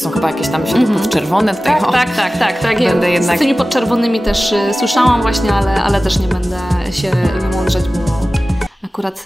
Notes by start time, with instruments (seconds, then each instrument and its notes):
Already playing: synth keys A3 C#4 E4 G#4 B4, glass harmonica C#4 G#4 C#5, downlifter
0.04 shaker
0.15 synth keys A3 C#4 E4 G4 A#4 A5, glass harmonica G4 A#4 C#5, high conga, shaker
0.31 shaker
0.43 synth keys E5, low conga, shaker
0.59 high conga
0.68 synth keys A3 D4 E4 F#4, glass harmonica D4 B4 E5 F#5, low conga, shaker
0.73 synth keys B4
0.86 shaker
0.98 shaker
1.13 cross-stick, high conga, shaker
1.25 shaker
1.40 cross-stick, high conga, shaker
1.53 shaker
1.67 high conga, shaker
1.80 shaker
1.94 cross-stick, high conga, shaker
2.06 high conga, shaker
2.22 shaker
2.34 high conga, shaker
2.49 shaker
2.61 low conga, shaker
2.76 cross-stick, high conga
2.86 synth keys A3 D4 E4 F#4, riser, low conga, shaker
2.91 synth keys B4
3.04 shaker
3.16 shaker
3.31 cross-stick, high conga, shaker
3.43 shaker
3.58 high conga, shaker
3.71 shaker
3.85 high conga, shaker
4.53 synth keys B5
4.68 synth keys A5
4.80 synth keys F#5
4.95 synth keys D5
5.05 log drum bass A1, synth keys A3 C#4 E4 G#4, kick, low conga, shaker
5.09 synth keys B4
5.22 shaker
5.34 open hi-hat, shaker
5.49 log drum bass A1, cross-stick, high conga, shaker
5.62 kick, shaker
5.76 cross-stick, high conga, shaker
5.89 log drum bass G#1, open hi-hat, low conga, shaker
6.03 high conga, shaker
6.16 kick, shaker
6.31 kick, cross-stick, high conga, shaker
6.43 log drum bass C#2, open hi-hat, high conga, shaker
6.58 shaker
6.70 kick, high conga, shaker
6.86 shaker
6.98 log drum bass G#1, open hi-hat, low conga, shaker
7.12 cross-stick, mid tom
7.23 log drum bass A1, synth keys A3 C#4 E4 G#4, kick, low conga, shaker
7.27 synth keys C5
7.34 synth keys C#5
7.40 shaker
7.52 open hi-hat, shaker
7.67 log drum bass A1, cross-stick, high conga, shaker
7.80 kick, shaker
7.94 high conga, shaker
8.07 log drum bass G#1, open hi-hat, low conga, shaker
8.22 high conga, shaker
8.34 synth keys G#5, kick, shaker
8.49 kick, high conga, shaker
8.61 synth keys F#5, cross-stick, open hi-hat, high conga, shaker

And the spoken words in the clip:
są chyba jakieś tam światło podczerwone tutaj. Tak, o. tak, tak, tak, tak. Będę jednak- Z tymi podczerwonymi też y, słyszałam właśnie, ale, ale też nie będę się wymądrzać, bo akurat